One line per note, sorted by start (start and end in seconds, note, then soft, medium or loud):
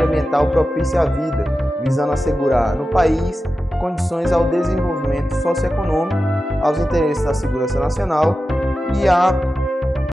0.00 2.08 C4 medium
0.00 2.08 E4 medium
0.00 2.08 G4 medium
0.00 2.08 C5 medium
0.00 0.28 D5 loud
0.13 0.23 C2 loud
0.26 0.52 C5 loud
0.40 0.50 C2 medium
0.53 0.63 C2 loud
0.53 1.08 C5 loud
0.80 0.89 C2 loud
0.93 1.03 C2 loud
1.06 1.16 C2 loud
1.06 1.47 E5 loud
1.33 1.43 C2 medium
1.46 1.56 C2 loud
1.46 1.87 D5 loud
1.59 1.69 C2 loud
1.86 1.96 C3 loud
1.86 2.38 C5 loud
2.12 2.22 F1 loud
2.12 4.21 C4 medium
2.12 4.21 F4 medium
2.12 4.21 A4 medium
2.12 4.21 C5 medium
2.26 2.35 F1 medium
2.39 2.63 C5 medium
2.52 2.62 F1 loud
2.65 2.75 F1 medium
2.65 3.67 A4 medium
2.92 3.02 F1 loud
3.05 3.15 F1 loud
3.18 3.28 F1 loud
3.45 3.55 F1 loud
3.58 3.68 F1 loud
3.71 3.81 F1 loud
3.71 4.21 F5 medium
3.98 4.08 F2 medium
4.25 4.34 G#1 loud
4.25 6.07 C4 medium
4.25 6.07 D#4 medium
4.25 6.07 G#4 medium
4.25 6.07 C5 medium
4.25 4.53 C5 medium
4.38 4.48 G#1 medium
4.51 4.77 D#5 medium
4.64 4.74 G#1 medium
4.78 4.88 G#1 loud
4.78 5.27 C5 loud
5.04 5.14 G#1 loud
5.18 5.28 G#1 loud
5.31 5.41 G#1 loud
5.31 5.72 C5 loud
5.57 5.67 G#1 loud
5.71 5.81 G#1 medium
5.71 6.12 D5 loud
5.84 5.94 G#1 medium
6.10 6.40 G2 loud
6.10 8.19 B3 medium
6.10 8.19 D4 medium
6.10 8.19 G4 medium
6.10 8.19 B4 medium
6.10 6.65 E5 loud
6.50 6.60 G1 medium
6.64 6.92 D5 loud
6.77 6.87 G1 loud
6.90 7.00 G1 medium
6.90 7.18 B4 loud
7.17 7.27 G1 loud
7.17 7.43 A4 medium
7.30 7.40 G1 medium
7.43 7.53 G1 loud
7.43 8.19 B4 medium
7.70 7.80 G1 loud
7.83 7.93 G1 loud
7.96 8.06 G1 loud
8.23 8.33 G2 loud
8.23 8.49 B3 medium
8.23 8.49 D4 soft
8.23 8.48 G4 medium
8.23 8.49 B4 medium
8.49 8.59 C2 loud
8.49 10.12 C4 medium
8.49 10.12 E4 medium
8.49 10.12 G4 medium
8.49 8.77 C5 loud
8.49 10.12 C5 medium
8.63 8.73 C2 loud
8.76 9.02 E5 loud
8.89 8.99 C2 medium
9.02 9.12 C2 medium
9.02 9.52 C5 loud
9.29 9.39 C2 loud
9.42 9.52 C2 loud
9.55 9.66 C2 loud
9.55 9.93 C5 loud
9.82 9.92 C2 loud
9.95 10.05 C2 loud
9.95 10.12 D5 loud
10.09 10.12 C2 loud